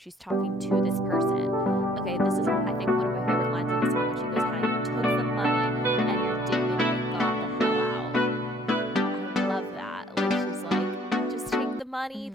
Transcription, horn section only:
0.31 G4
0.71 B4
1.12 G4
1.52 A4
1.79 G4
2.47 E4
2.87 F#4
3.28 A4
3.68 A4
3.96 B4
4.36 A4
4.63 A4
5.03 D5
5.44 A4
5.84 B4
6.12 A4
6.79 E4
7.20 F#4
7.60 A4
8.15 B4
8.68 B4

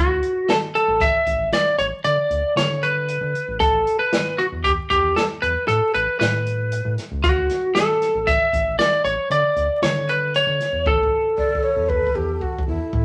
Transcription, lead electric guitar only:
Already playing: F#4
0.50 A4
0.75 A4
1.01 E5
1.53 D5
1.79 C#5
2.04 D5
2.57 C#5
2.83 B4
3.60 A4
3.99 B4
4.38 F#4
4.64 G4
4.90 G4
5.16 A4
5.42 B4
5.68 A4
5.94 B4
6.20 B4
7.24 F#4
7.75 A4
8.27 E5
8.79 D5
9.05 C#5
9.32 D5
9.83 C#5
10.09 B4
10.36 C#5
10.87 A4

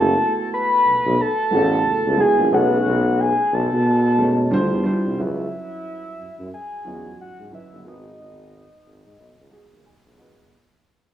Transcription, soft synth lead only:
Already playing: A5
0.54 B5
1.21 A5
2.20 G#5
2.54 F#5
3.20 G#5
3.54 A5
5.20 E5
6.54 G#5
7.21 F#5
7.54 E5
7.88 D#5

